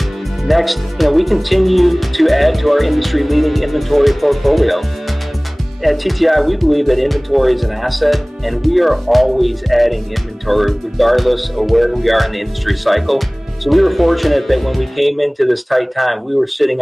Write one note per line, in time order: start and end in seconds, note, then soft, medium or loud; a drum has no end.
0.00 0.11 G1 loud
0.00 1.50 G3 medium
0.00 0.22 D4 medium
0.00 3.52 D4 medium
0.00 1.50 F4 medium
0.00 0.21 G4 medium
0.00 1.50 A4 medium
0.00 1.50 B4 medium
0.00 kick loud
0.00 clap loud
0.00 closed hi-hat loud
0.12 closed hi-hat medium
0.25 0.36 G1 medium
0.25 open hi-hat medium
0.25 cabasa medium
0.38 0.49 G1 medium
0.38 closed hi-hat medium
0.38 cabasa soft
0.50 0.61 G1 loud
0.50 kick loud
0.50 closed hi-hat medium
0.50 cabasa medium
0.63 closed hi-hat medium
0.76 0.97 G1 medium
0.76 open hi-hat loud
0.76 cabasa medium
0.88 closed hi-hat medium
0.88 cabasa medium
1.01 1.23 G1 medium
1.01 kick loud
1.01 clap loud
1.01 closed hi-hat loud
1.01 cabasa medium
1.14 closed hi-hat medium
1.27 1.48 G1 medium
1.27 open hi-hat loud
1.27 cabasa medium
1.40 closed hi-hat medium
1.40 cabasa medium
1.51 1.73 C2 loud
1.51 4.54 C4 medium
1.51 3.54 E4 medium
1.51 2.00 E4 medium
1.51 2.02 G4 medium
1.51 kick loud
1.51 closed hi-hat loud
1.51 cabasa medium
1.65 closed hi-hat medium
1.65 cabasa soft
1.78 1.99 C2 loud
1.78 open hi-hat loud
1.78 cabasa medium
1.90 closed hi-hat medium
1.90 cabasa soft
2.03 2.14 C2 loud
2.03 2.51 E4 medium
2.03 2.51 G4 medium
2.03 kick loud
2.03 clap loud
2.03 closed hi-hat loud
2.03 cabasa medium
2.16 closed hi-hat medium
2.28 2.39 C2 medium
2.28 clap medium
2.28 open hi-hat loud
2.28 cabasa medium
2.41 2.52 C2 medium
2.41 closed hi-hat medium
2.41 cabasa soft
2.54 2.65 C2 loud
2.54 2.78 E4 medium
2.54 2.78 A4 loud
2.54 kick loud
2.54 closed hi-hat loud
2.54 cabasa medium
2.66 closed hi-hat medium
2.79 3.01 C2 medium
2.79 3.27 G4 medium
2.79 3.30 B4 loud
2.79 open hi-hat loud
2.79 cabasa medium
2.92 closed hi-hat medium
2.92 cabasa soft
3.05 3.26 C2 medium
3.05 kick loud
3.05 clap loud
3.05 closed hi-hat loud
3.05 cabasa medium
3.18 closed hi-hat medium
3.30 3.52 C2 medium
3.30 3.78 G4 medium
3.30 3.78 C5 loud
3.30 open hi-hat loud
3.30 cabasa medium
3.42 closed hi-hat medium
3.42 cabasa soft
3.56 3.77 F1 loud
3.56 4.56 G3 medium
3.56 4.56 F4 medium
3.56 kick loud
3.56 closed hi-hat loud
3.56 cabasa medium
3.68 closed hi-hat medium
3.68 cabasa soft
3.81 4.02 F1 loud
3.81 4.05 B4 medium
3.81 4.07 D5 loud
3.81 open hi-hat loud
3.81 cabasa medium
3.94 closed hi-hat medium
3.94 cabasa soft
4.06 4.17 F1 loud
4.06 4.31 G4 medium
4.06 4.30 B4 loud
4.06 kick loud
4.06 clap loud
4.06 closed hi-hat loud
4.06 cabasa medium
4.19 closed hi-hat medium
4.19 cabasa soft
4.32 4.43 F1 medium
4.32 4.56 A4 medium
4.32 4.57 C5 loud
4.32 open hi-hat loud
4.32 cabasa medium
4.44 4.55 F1 medium
4.44 kick medium
4.44 closed hi-hat medium
4.44 cabasa soft
4.57 4.68 D2 loud
4.57 5.58 A3 medium
4.57 5.58 D4 medium
4.57 5.58 F#4 medium
4.57 5.30 A4 medium
4.57 5.30 D5 loud
4.57 kick loud
4.57 closed hi-hat loud
4.57 cabasa medium
4.70 closed hi-hat medium
4.70 cabasa medium
4.83 4.94 D2 medium
4.83 open hi-hat loud
4.83 cabasa medium
4.95 closed hi-hat medium
4.95 cabasa soft
5.08 5.30 D2 loud
5.08 clap loud
5.08 closed hi-hat loud
5.08 cabasa medium
5.20 clap medium
5.20 closed hi-hat medium
5.20 cabasa soft
5.34 5.55 D2 medium
5.34 open hi-hat loud
5.34 cabasa medium
5.46 clap loud
5.46 closed hi-hat medium
5.46 cabasa soft
5.59 5.81 G1 loud
5.59 14.98 G3 medium
5.59 9.62 B3 medium
5.59 9.62 D4 medium
5.59 kick loud
5.59 closed hi-hat loud
5.59 crash medium
5.72 closed hi-hat medium
5.85 6.06 G1 medium
5.85 open hi-hat loud
5.97 closed hi-hat medium
6.10 6.21 G1 medium
6.10 kick loud
6.10 clap loud
6.10 closed hi-hat medium
6.22 closed hi-hat medium
6.35 6.46 G1 medium
6.35 open hi-hat loud
6.48 6.59 G1 medium
6.48 closed hi-hat medium
6.61 6.72 G1 loud
6.61 kick loud
6.61 closed hi-hat loud
6.74 closed hi-hat medium
6.86 7.08 G1 medium
6.86 open hi-hat loud
6.99 closed hi-hat medium
7.11 7.33 G1 medium
7.11 kick loud
7.11 clap loud
7.11 closed hi-hat medium
7.24 closed hi-hat medium
7.37 7.58 G1 medium
7.37 open hi-hat loud
7.50 closed hi-hat medium
7.62 7.84 G1 loud
7.62 kick loud
7.62 closed hi-hat medium
7.76 closed hi-hat medium
7.88 8.09 G1 medium
7.88 open hi-hat loud
8.00 closed hi-hat medium
8.13 8.24 G1 medium
8.13 kick loud
8.13 clap loud
8.13 closed hi-hat medium
8.27 closed hi-hat medium
8.39 8.50 G1 medium
8.39 open hi-hat loud
8.51 8.62 G1 medium
8.51 closed hi-hat medium
8.64 8.75 G1 loud
8.64 kick loud
8.64 closed hi-hat medium
8.77 closed hi-hat medium
8.90 9.11 G1 medium
8.90 open hi-hat loud
9.03 closed hi-hat medium
9.15 9.36 G1 medium
9.15 kick loud
9.15 clap loud
9.15 closed hi-hat medium
9.29 closed hi-hat medium
9.40 9.62 G1 medium
9.40 open hi-hat medium
9.54 closed hi-hat medium
9.66 9.87 E1 loud
9.66 11.68 B3 medium
9.66 14.98 E4 medium
9.66 kick loud
9.66 closed hi-hat loud
9.79 closed hi-hat medium
9.91 10.13 E1 loud
9.91 open hi-hat loud
10.04 closed hi-hat medium
10.16 10.28 E1 medium
10.16 kick loud
10.16 clap loud
10.16 closed hi-hat medium
10.29 closed hi-hat soft
10.42 10.53 E1 medium
10.42 open hi-hat loud
10.55 10.65 E1 medium
10.55 closed hi-hat medium
10.68 10.78 E1 loud
10.68 kick loud
10.68 closed hi-hat medium
10.81 closed hi-hat medium
10.93 11.14 E1 medium
10.93 open hi-hat loud
11.06 closed hi-hat medium
11.18 11.40 E1 medium
11.18 kick loud
11.18 clap loud
11.18 closed hi-hat loud
11.31 closed hi-hat medium
11.43 11.65 E1 medium
11.43 open hi-hat medium
11.57 closed hi-hat soft
11.69 11.90 E1 loud
11.69 13.71 A3 medium
11.69 kick loud
11.69 closed hi-hat medium
11.82 closed hi-hat soft
11.95 12.16 E1 medium
11.95 open hi-hat medium
12.08 closed hi-hat medium
12.20 12.31 E1 medium
12.20 kick loud
12.20 clap loud
12.20 closed hi-hat medium
12.33 closed hi-hat medium
12.46 12.56 E1 medium
12.46 open hi-hat loud
12.58 12.69 E1 medium
12.58 kick medium
12.58 closed hi-hat medium
12.70 12.81 E1 loud
12.70 kick loud
12.70 closed hi-hat loud
12.83 closed hi-hat medium
12.96 13.07 E2 medium
12.96 open hi-hat loud
13.09 closed hi-hat medium
13.21 13.43 E1 loud
13.21 kick loud
13.21 clap loud
13.21 closed hi-hat medium
13.34 closed hi-hat soft
13.47 13.69 E1 loud
13.47 open hi-hat loud
13.60 closed hi-hat medium
13.72 13.94 C2 medium
13.72 14.98 C4 medium
13.72 13.97 G4 medium
13.72 13.98 B4 loud
13.72 kick loud
13.72 closed hi-hat loud
13.85 closed hi-hat soft
13.98 14.19 C2 medium
13.98 14.22 F#4 medium
13.98 14.23 A4 medium
13.98 open hi-hat loud
14.11 closed hi-hat medium
14.23 14.34 C2 medium
14.23 14.48 E4 medium
14.23 14.47 A4 medium
14.23 kick loud
14.23 clap loud
14.23 closed hi-hat loud
14.36 closed hi-hat medium
14.49 14.60 C2 medium
14.49 14.73 F#4 medium
14.49 14.75 A4 medium
14.49 open hi-hat loud
14.62 14.72 C2 medium
14.62 closed hi-hat medium
14.74 14.85 C2 loud
14.74 14.98 E4 medium
14.74 14.98 G4 medium
14.74 kick loud
14.74 closed hi-hat loud
14.87 closed hi-hat medium